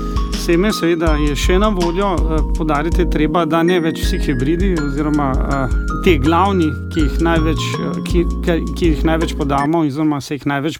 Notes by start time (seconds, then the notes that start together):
Already playing: F1 F3 A#3 C4 D#4 G#4 D#6
0.16 F1 C#6, kick, snare
0.33 snare, closed hi-hat
0.53 closed hi-hat
0.70 D#6, open hi-hat
1.07 F1 C6, kick, closed hi-hat
1.27 closed hi-hat
1.44 D#1, kick, closed hi-hat
1.64 closed hi-hat
1.81 A#5, snare, closed hi-hat
2.02 closed hi-hat
2.17 F1 F3 A#3 C4 D#4 A#4, kick, closed hi-hat
2.38 kick, closed hi-hat
2.55 closed hi-hat
2.75 closed hi-hat
2.92 F1 F3 A#3 C4 D#4 A#4, kick, closed hi-hat
3.66 F3 A#3 C4 D#4 F4 A#6
4.03 F1 F3 G#3 C4 D#4 G#4 G#6, kick, closed hi-hat
4.23 closed hi-hat
4.40 closed hi-hat
4.60 F1, kick, closed hi-hat
4.77 F6, cross-stick, closed hi-hat
4.97 G#1, closed hi-hat
5.14 F3 G#3 C4 D#4 G#4, closed hi-hat
5.34 F1, kick, closed hi-hat
5.51 F6, closed hi-hat
5.71 F1, kick, closed hi-hat
5.88 F3 G#3 C4 D#4 A#4 D#6, closed hi-hat
6.08 F2, kick, cross-stick
6.25 F6, cross-stick, closed hi-hat
6.45 closed hi-hat
6.62 closed hi-hat
6.95 F#6
6.99 A#1 F3 A#3 C4 C#4 G#4 F6, kick, closed hi-hat
7.19 closed hi-hat
7.36 A#2 C#6, kick, closed hi-hat
7.56 C6, closed hi-hat
7.73 F3 C#6, cross-stick, closed hi-hat
7.94 closed hi-hat
8.10 A#1 F3 A#3 C4 C#4 F4, kick, closed hi-hat
8.30 closed hi-hat
8.47 closed hi-hat
8.67 closed hi-hat
8.84 A#1 F3 A#3 C4 C#4 G#4, kick, closed hi-hat
9.05 cross-stick
9.21 cross-stick, closed hi-hat
9.41 closed hi-hat
9.58 E3 A#3 C4 D4 G4 A6, closed hi-hat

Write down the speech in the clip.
Seme, seveda, je še na voljo, eh, podariti treba, da ne več vsi hibridi, oziroma te glavni, ki jih, največ, eh, ki, ki jih največ podamo, oziroma se jih največ